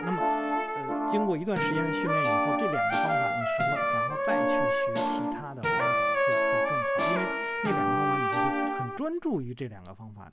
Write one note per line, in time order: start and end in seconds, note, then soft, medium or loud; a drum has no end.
0.03 1.18 A4 medium
0.19 0.54 A3 medium
0.19 0.54 D4 medium
0.19 0.54 F4 medium
0.88 1.22 A3 medium
0.88 1.22 D4 medium
0.88 1.23 F4 medium
1.56 2.07 G2 medium
1.56 1.72 A#4 medium
1.56 kick medium
1.56 closed hi-hat soft
1.73 2.08 A#4 medium
2.07 2.56 D5 loud
2.24 2.58 A#3 medium
2.24 2.58 D4 medium
2.24 2.59 G4 medium
2.24 closed hi-hat soft
2.57 2.75 D5 medium
2.74 2.92 F5 medium
2.90 3.26 A#3 medium
2.90 3.26 D4 medium
2.90 3.26 G4 medium
2.90 3.08 G5 loud
2.90 snare medium
2.90 closed hi-hat medium
3.08 3.43 F5 loud
3.41 3.58 E5 medium
3.59 4.10 A#2 medium
3.59 3.78 F5 loud
3.59 kick loud
3.59 closed hi-hat soft
3.76 4.09 D5 loud
4.10 5.25 C#5 medium
4.28 4.62 A#3 medium
4.28 4.62 D4 medium
4.28 4.62 F4 medium
4.28 closed hi-hat medium
4.95 5.29 A#3 medium
4.95 5.29 D4 medium
4.95 5.29 F4 medium
4.95 snare medium
4.95 closed hi-hat medium
5.63 6.14 A2 medium
5.63 5.82 A#4 loud
5.63 kick medium
5.63 closed hi-hat soft
5.80 6.17 D5 loud
6.15 6.67 C#5 loud
6.30 6.64 A3 medium
6.30 6.64 C#4 medium
6.30 6.65 E4 medium
6.30 closed hi-hat medium
6.66 6.84 D5 loud
6.82 7.00 C#5 medium
6.97 7.31 A3 medium
6.97 7.32 C#4 medium
6.97 7.32 E4 medium
6.97 7.18 D5 loud
6.97 snare medium
6.97 closed hi-hat medium
7.16 7.68 A#4 medium
7.65 8.15 G2 medium
7.65 8.97 G4 loud
7.65 kick medium
7.65 closed hi-hat soft
8.31 8.66 A#3 medium
8.31 8.66 D4 medium
8.31 8.66 G4 medium
8.31 closed hi-hat medium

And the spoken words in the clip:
那么呃经过一段时间的训练以后，这两个方法你熟了，然后再去学其他的方法就会更好，因为那两个方法你就会很专注于这两个方法。